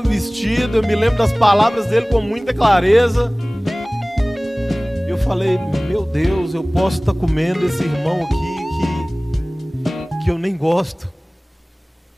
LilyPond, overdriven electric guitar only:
\new Staff \with { instrumentName = "Overdriven electric guitar" } { \time 4/4 \key bes \minor \tempo 4 = 116 r4. f''8 ees''16 des''16 bes'16 aes'16 des''4 | r2. \tuplet 3/2 { f''8 aes''8 f''8 } | \tuplet 3/2 { ees''8 des''4~ } des''2~ des''16 r8. | r2 r8 aes'16 bes'8 des''16 ees''16 aes''16 |
bes''8 bes''4 r2 r8 | }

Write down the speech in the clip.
vestido, eu me lembro das palavras dele com muita clareza. Eu falei, meu Deus, eu posso estar comendo esse irmão aqui que, que eu nem gosto.